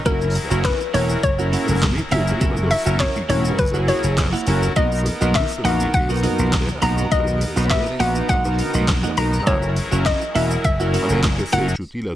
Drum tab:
HH |x-o-x-o-x-o-x-o-|x-o-x-o-x-o-x-o-|x-o-x-o-x-o-x-o-|x-o-x-o-x-o-x-o-|
SH |xxxxxxxxxxxxxxxx|xxxxxxxxxxxxxxxx|xxxxxxxxxxxxxxxx|xxxxxxxxxxxxxxxx|
CP |----x-------x---|----x-------x---|----x-------x---|----x-------x---|
SD |----o-------o---|----o-------o---|----o-------o---|----o-------o---|
BD |o---o---o---o---|o---o---o---o---|o---o---o---o---|o---o---o---o---|

HH |x-o-x-o-x-o-x-o-|
SH |xxxxxxxxxxxxxxxx|
CP |----x-------x---|
SD |----o-------o---|
BD |o---o---o---o---|